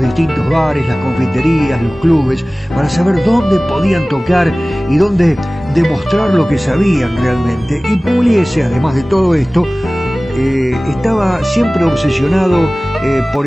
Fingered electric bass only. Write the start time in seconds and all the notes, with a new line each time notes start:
0.03 F#1
0.25 D#2
0.47 B1
0.68 D#2
0.92 F#2
1.14 F#2
1.36 B1
1.59 E1
2.03 E1
2.26 B1
2.48 G1
2.70 B1
2.92 E2
3.15 B1
3.37 D#1
3.59 E1
3.82 G1
4.15 muted fingered electric bass stroke
4.26 E1
4.48 E2
4.71 G1
4.93 E1
5.16 F#1
5.38 G1
5.61 D2
6.04 B1
6.27 G2
6.49 D2
6.71 B1
6.93 F1
7.15 F#1
7.37 D#2
7.60 B1
7.82 D#2
8.04 F#2
8.27 F#2
8.49 B1
8.72 E1
9.16 E1
9.38 B1
9.60 G1
9.83 E2
10.05 B1
10.28 G1
10.50 D#1
10.72 E1
10.95 B1
11.17 A1
11.39 C2
11.61 E2
11.84 G1
12.06 E1
12.28 F#1
12.51 G1
12.84 G1
13.17 A1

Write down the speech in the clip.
distintos bares, las confiterías, los clubes, para saber dónde podían tocar y dónde demostrar lo que sabían realmente. Y Pugliese, además de todo esto, eh, estaba siempre obsesionado eh, por